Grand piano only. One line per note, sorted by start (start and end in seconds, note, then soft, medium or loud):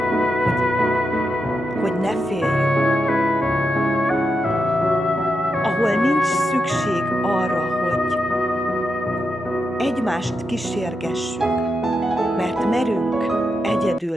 0.00 0.45 B0 medium
0.00 0.45 B1 medium
0.00 0.11 A3 soft
0.00 0.12 D#4 soft
0.00 0.12 F#4 medium
0.11 0.41 A3 soft
0.11 0.42 D#4 soft
0.11 0.42 F#4 soft
0.45 0.77 B0 medium
0.45 0.77 B1 medium
0.79 1.08 A3 soft
0.79 1.08 D#4 soft
0.79 1.09 F#4 soft
1.12 1.41 A3 soft
1.12 1.41 D#4 soft
1.12 1.41 F#4 medium
1.43 1.75 B0 medium
1.43 1.75 B1 soft
1.76 2.05 A3 soft
1.76 2.05 D#4 soft
1.76 2.06 F#4 soft
2.08 2.38 A3 soft
2.08 2.39 D#4 soft
2.08 2.39 F#4 soft
2.42 2.75 C#1 soft
2.42 2.75 C#2 medium
2.76 3.06 G#3 soft
2.76 3.06 C#4 soft
2.76 3.06 E4 soft
3.09 3.38 G#3 soft
3.09 3.39 C#4 soft
3.09 3.39 E4 soft
3.41 3.74 C#1 soft
3.41 3.74 C#2 soft
3.75 4.07 G#3 soft
3.75 4.07 C#4 soft
3.75 4.07 E4 soft
4.10 4.42 G#3 soft
4.10 4.42 C#4 soft
4.10 4.42 E4 soft
4.45 4.79 A0 soft
4.45 4.79 A1 medium
4.81 5.14 F#3 soft
4.81 5.13 C#4 soft
4.81 5.14 F#4 soft
5.18 5.51 F#3 soft
5.18 5.51 C#4 soft
5.18 5.51 F#4 soft
5.54 5.91 A0 soft
5.54 5.91 A1 soft
5.93 6.28 F#3 soft
5.93 6.28 C#4 soft
5.93 6.28 F#4 soft
6.32 6.67 F#3 soft
6.32 6.67 C#4 soft
6.32 6.67 F#4 soft
6.71 7.10 B0 soft
6.71 7.09 B1 soft
7.10 7.46 F#3 soft
7.10 7.47 B3 soft
7.10 7.47 F#4 soft
7.50 7.86 F#3 soft
7.50 7.86 B3 soft
7.50 7.87 F#4 soft
7.91 8.29 B0 soft
7.91 8.29 B1 soft
8.30 8.65 F#3 soft
8.30 8.65 B3 soft
8.30 8.65 F#4 soft
8.68 9.02 F#3 soft
8.68 9.02 B3 soft
8.68 9.03 F#4 soft
9.06 9.44 B0 soft
9.06 9.44 B1 soft
9.45 9.80 F#3 soft
9.45 9.81 B3 soft
9.45 9.81 F#4 soft
9.85 10.20 F#3 soft
9.85 10.20 B3 soft
9.85 10.20 F#4 soft
10.23 10.62 B0 soft
10.23 10.62 B1 soft
10.64 10.99 F#3 soft
10.64 10.99 B3 soft
10.64 11.00 F#4 soft
11.04 11.39 F#3 soft
11.04 11.39 B3 soft
11.04 11.39 F#4 soft
11.41 11.80 E2 soft
11.41 11.80 G#4 medium
11.41 11.79 E5 medium
11.41 11.82 G#5 medium
11.82 12.16 G#3 soft
11.82 12.17 B3 soft
11.82 12.17 E4 soft
11.82 11.92 A5 medium
11.93 12.02 G#5 medium
12.02 12.11 F#5 medium
12.11 12.20 G#5 medium
12.17 12.54 G#3 soft
12.17 12.54 B3 soft
12.17 12.54 E4 soft
12.17 12.54 A4 medium
12.17 12.56 A5 medium
12.56 12.91 G#3 soft
12.56 12.92 B3 soft
12.56 12.92 E4 soft
12.56 13.09 B4 medium
12.56 13.09 G#5 medium
12.56 13.12 B5 medium
12.96 13.29 G#3 soft
12.96 13.29 B3 soft
12.96 13.29 E4 soft
13.12 13.31 C#5 soft
13.12 13.31 C#6 medium
13.29 13.65 G#3 soft
13.29 13.65 B3 soft
13.29 13.66 E4 soft
13.29 13.66 D#5 medium
13.29 13.68 D#6 medium
13.66 13.98 B2 soft
13.66 13.98 C#5 medium
13.66 13.98 C#6 medium